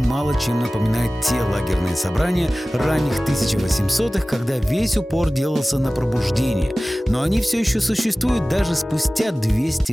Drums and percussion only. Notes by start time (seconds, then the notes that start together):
0.03 kick, closed hi-hat
0.34 kick, closed hi-hat
0.65 cross-stick, closed hi-hat
0.96 open hi-hat
1.26 closed hi-hat
1.44 cross-stick
1.57 closed hi-hat
1.73 kick
1.87 cross-stick, closed hi-hat
2.03 closed hi-hat
2.17 kick, closed hi-hat
2.34 closed hi-hat
2.48 kick, snare
2.66 snare
2.81 snare
2.97 snare
3.11 snare
3.28 snare
3.41 snare
3.58 snare
3.71 kick, crash
4.02 closed hi-hat
4.17 kick
4.33 snare, closed hi-hat
4.49 closed hi-hat
4.62 kick, closed hi-hat
4.93 kick, closed hi-hat
5.24 kick, closed hi-hat
5.55 snare, closed hi-hat
5.86 open hi-hat
6.16 closed hi-hat
6.34 snare
6.46 closed hi-hat
6.62 kick
6.76 snare, closed hi-hat
7.06 kick, closed hi-hat
7.23 closed hi-hat
7.37 kick, closed hi-hat
7.67 kick, closed hi-hat
7.98 snare, closed hi-hat
8.29 kick, open hi-hat
8.59 kick, closed hi-hat
8.90 closed hi-hat
9.05 kick
9.20 snare, closed hi-hat
9.36 closed hi-hat
9.49 kick, closed hi-hat
9.66 closed hi-hat
9.80 kick, closed hi-hat